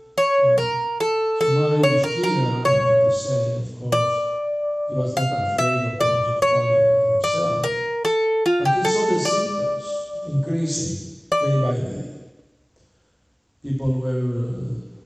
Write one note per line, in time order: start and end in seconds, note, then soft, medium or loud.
0.18 0.57 C#5 medium
0.58 0.97 A#4 medium
1.00 1.39 A4 medium
1.41 1.83 A4 medium
1.83 2.03 C#5 loud
2.03 2.22 A#4 medium
2.23 2.65 A#4 medium
2.65 3.56 C#5 medium
3.92 5.16 D5 loud
5.17 5.58 F5 loud
5.58 6.00 E5 loud
6.01 6.38 D5 medium
6.42 7.19 C#5 medium
7.24 7.65 D5 medium
7.64 8.04 A#4 loud
8.05 8.43 A4 medium
8.46 8.65 F4 medium
8.65 8.87 G4 medium
8.85 9.28 A4 medium
9.25 10.85 D5 medium
11.32 11.69 D5 medium